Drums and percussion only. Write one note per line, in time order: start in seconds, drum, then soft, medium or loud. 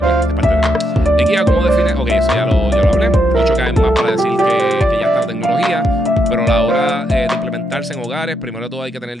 0.22 closed hi-hat medium
0.43 kick medium
0.43 closed hi-hat medium
0.64 clap loud
0.64 closed hi-hat medium
0.75 cross-stick loud
0.96 kick loud
1.06 closed hi-hat medium
1.26 closed hi-hat medium
1.37 closed hi-hat medium
1.47 kick loud
1.47 closed hi-hat medium
1.89 closed hi-hat medium
2.10 closed hi-hat medium
2.30 clap loud
2.30 closed hi-hat medium
2.51 kick loud
2.72 closed hi-hat medium
2.83 kick medium
2.93 closed hi-hat medium
3.14 kick loud
3.14 closed hi-hat medium
3.55 closed hi-hat medium
3.67 cross-stick medium
3.76 kick medium
3.76 closed hi-hat medium
3.97 clap loud
3.97 closed hi-hat medium
4.08 cross-stick loud
4.39 closed hi-hat soft
4.50 closed hi-hat medium
4.60 closed hi-hat medium
4.71 closed hi-hat medium
4.81 kick loud
4.81 closed hi-hat medium
5.22 closed hi-hat medium
5.43 closed hi-hat medium
5.64 clap loud
5.64 closed hi-hat medium
5.85 kick loud
6.06 closed hi-hat medium
6.17 kick medium
6.26 closed hi-hat medium
6.47 kick loud
6.47 closed hi-hat medium
6.89 closed hi-hat medium
7.10 kick medium
7.10 closed hi-hat medium
7.30 clap loud
7.30 closed hi-hat medium
7.72 closed hi-hat medium
7.93 closed hi-hat medium
8.04 closed hi-hat medium